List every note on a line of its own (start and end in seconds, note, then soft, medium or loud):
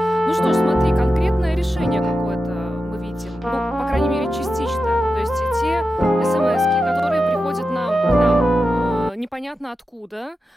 0.00 0.71 F2 medium
0.00 1.51 A4 medium
0.38 1.75 F3 soft
0.38 1.81 A3 soft
0.43 1.81 C4 soft
0.43 1.84 D#4 soft
0.49 1.85 F#4 soft
0.75 1.77 C2 soft
1.76 5.97 F3 soft
1.76 3.91 A#3 soft
1.83 3.88 A#1 medium
1.83 3.92 C4 soft
1.83 6.02 D4 soft
1.87 6.03 A4 soft
3.44 3.73 A#3 medium
3.71 3.99 C#4 soft
3.92 5.96 D2 medium
3.92 6.01 A#3 soft
3.92 5.99 C4 soft
3.92 6.02 G4 soft
3.98 4.26 D4 soft
4.24 4.48 F4 soft
4.47 4.68 A4 soft
4.66 4.85 C5 medium
4.84 5.03 A#4 medium
5.01 5.30 A4 medium
5.29 5.53 C5 medium
5.52 5.82 A#4 medium
5.81 6.08 A4 medium
5.98 8.04 F2 medium
5.98 8.02 F3 soft
5.98 8.08 G#3 soft
5.98 8.08 C4 soft
5.98 8.09 D#4 soft
6.03 8.09 G#4 soft
6.03 6.24 G#4 soft
6.22 6.41 C5 medium
6.39 6.56 D#5 medium
6.55 6.83 G5 medium
6.82 7.12 F5 medium
7.10 7.37 D#5 medium
7.36 7.61 G4 soft
7.60 7.89 C5 medium
7.88 8.14 D#5 medium
8.03 9.10 F3 soft
8.03 9.10 A#3 soft
8.09 9.10 A#1 medium
8.09 9.10 B3 soft
8.09 9.10 D4 soft
8.09 8.42 D5 medium
8.14 9.10 G#4 soft
8.41 8.64 B4 medium
8.63 8.93 A#4 medium
8.91 9.10 A4 medium